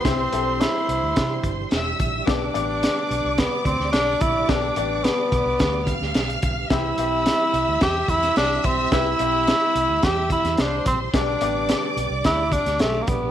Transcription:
<<
  \new Staff \with { instrumentName = "Violin section" } { \time 4/4 \key c \major \tempo 4 = 108 <c'' c'''>2. <e'' e'''>4 | <d'' d'''>1~ | <d'' d'''>2~ <d'' d'''>8 <f'' f'''>4. | <e'' e'''>1~ |
<e'' e'''>2. <c'' c'''>4 | <d'' d'''>1 | }
  \new Staff \with { instrumentName = "Upright piano" } { \time 4/4 \key c \major <c' e' g' e''>8 <c' e' g' a'>4 r2 r8 | <b d' g' d''>8 <b d' g' d''>4 r2 r8 | <b d' g' a'>8 <b d' g' d''>4 r2 r8 | <c' e' g' e''>8 <c' e' g' e''>4 r2 r8 |
<c' e' g' b'>8 <c' e' g' e''>4 r2 r8 | <b d' g' d''>8 <b d' g' d''>4 r2 r8 | }
  \new Staff \with { instrumentName = "Upright piano" } { \clef bass \time 4/4 \key c \major e4. r2 r8 | b,4. r2 r8 | b,4. r2 r8 | e4. r2 r8 |
e4. r2 r8 | b,4. r2 r8 | }
  \new Staff \with { instrumentName = "Tenor saxophone" } { \time 4/4 \key c \major c'4 e'2 r4 | d'2 b8 c'8 d'8 e'8 | d'4 b2 r4 | e'2 g'8 e'8 d'8 c'8 |
e'2 g'8 e'8 d'8 c'8 | d'4. r8 e'8 d'8 a16. bes32 b8 | }
  \new Staff \with { instrumentName = "Tonewheel organ" } { \time 4/4 \key c \major <g g'>1~ | <g g'>1~ | <g g'>1~ | <g g'>1~ |
<g g'>1 | <g g'>1 | }
  \new Staff \with { instrumentName = "Tonewheel organ" } { \clef bass \time 4/4 \key c \major <e d'>1 | <d b>1~ | <d b>1 | r1 |
r1 | d1 | }
  \new Staff \with { instrumentName = "Fingered electric bass" } { \clef bass \time 4/4 \key c \major c,8 b,,8. r16 c,16 d,16 c8 g,,8 e,,8 bes,,8 | b,,8 a,,8. r16 b,,16 c,8 r16 d,16 d,16 b,,8 bes,,8 | b,,8 a,,8. r16 b,,16 c,16 d,8. d,16 b,,8 b,,8 | c,8 b,,8. r16 c,16 d,16 e,8 e,8 c,8 b,,8 |
c,8 b,,8. r16 c,16 d,16 e,8. e,16 c,8 bes,,8 | b,,8 a,,8. r16 b,,16 c,16 d,8. d,16 b,,8 bes,,8 | }
  \new DrumStaff \with { instrumentName = "Drums" } \drummode { \time 4/4 <hh bd sn>8 hh8 <hh sn>8 hh8 <hh bd sn>8 <hh bd>8 <hh sn>8 <hh bd>8 | <hh bd sn>8 hh8 <hh sn>8 hh8 <hh bd sn>8 <hh bd>16 sn16 <hh sn>8 <hh bd>8 | <hh bd sn>8 hh8 <hh sn>8 <hh bd>8 <hh bd sn>8 <hh bd>16 sn16 <hh sn>16 hh16 <hh bd>8 | <hh bd sn>8 hh8 <hh sn>8 hh8 <hh bd sn>8 <hh bd>16 <hh sn>16 <hh sn>8 <hh bd>8 |
<hh bd sn>8 hh8 <hh sn>8 hh8 <hh bd sn>8 <hh bd>16 <hh sn>16 <hh sn>8 <hh bd>8 | <hh bd sn>8 hh8 <hh sn>8 hh8 <hh bd sn>8 <hh bd>16 <hh sn>16 <hh sn>8 <hh bd>8 | }
>>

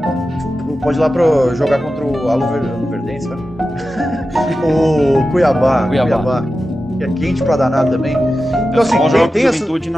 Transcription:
<<
  \new Staff \with { instrumentName = "Felt piano" } { \time 3/4 \key f \phrygian \tempo 4 = 78 << { a''4 ges''8 f''8 ees''8. r16 | aes''4. ges''8 f''8 bes''8~ | bes''8 aes''8 ges''4. r8 | r8 des''8 ees''8 ees''8 f''8 bes''8 | } \\ { <c'' f''>4. r8 <a' c''>4 | <des'' f''>4. r4 <ees'' ges''>8~ | <ees'' ges''>4 <bes' ees''>4. r8 | r2 r8 <des'' f''>8 | } >> }
  \new Staff \with { instrumentName = "Felt piano" } { \clef bass \time 3/4 \key f \phrygian f,16 c16 a16 c'16 c16 c'16 c16 f'16 a16 c'16 c16 c'16 | bes,16 f16 des'16 aes'16 f8 f16 bes'16 des'8 f16 f'16 | ees,16 bes,16 ees16 ges16 bes,16 ges16 bes,16 ges'16 ees16 ges16 bes,16 ges16 | f,16 c16 a16 c'16 c16 ees'16 c16 ees''16 a8 c16 c'16 | }
>>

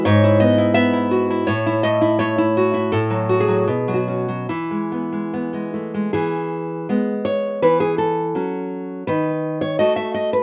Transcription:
\new Staff \with { instrumentName = "Nylon-string guitar" } { \time 2/4 \key e \major \tempo 4 = 82 << { cis''8 dis''8 e''4 | cis''8 dis''8 cis''4 | \tuplet 3/2 { a'4 gis'8~ gis'8 fis'4 } | e'4. r8 |
gis'4. cis''8 | b'16 gis'16 a'4. | b'8. cis''16 dis''16 e''16 dis''16 b'16 | } \\ { gis,16 e'16 b16 e'16 b16 e'16 fis'16 e'16 | a,16 e'16 a16 e'16 a16 e'16 fis'16 e'16 | a,16 fis16 fis'16 fis16 b,16 fis16 cis'16 fis16 | e16 gis16 b16 gis16 b16 gis16 a16 gis16 |
e4 <gis b>4 | e4 <fis cis'>4 | dis4 <a fis'>4 | } >> }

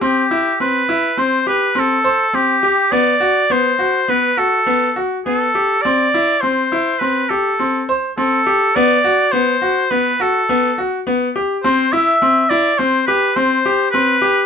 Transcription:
<<
  \new Staff \with { instrumentName = "Oboe" } { \time 5/4 \key c \lydian \tempo 4 = 104 g'4 b'4 c''8 b'8 a'4 g'4 | d''4 c''4 b'8 a'4 r8 a'4 | d''4 c''4 b'8 a'4 r8 a'4 | d''4 c''4 b'8 a'4 r4. |
c''8 e''4 d''8 c''8 b'8 c''4 b'4 | }
  \new Staff \with { instrumentName = "Grand piano" } { \time 5/4 \key c \lydian c'8 e'8 c'8 e'8 c'8 g'8 c'8 c''8 c'8 g'8 | b8 fis'8 b8 fis'8 b8 fis'8 b8 fis'8 b8 g'8 | c'8 e'8 c'8 e'8 c'8 g'8 c'8 c''8 c'8 g'8 | b8 fis'8 b8 fis'8 b8 fis'8 b8 fis'8 b8 g'8 |
c'8 e'8 c'8 e'8 c'8 g'8 c'8 g'8 c'8 g'8 | }
>>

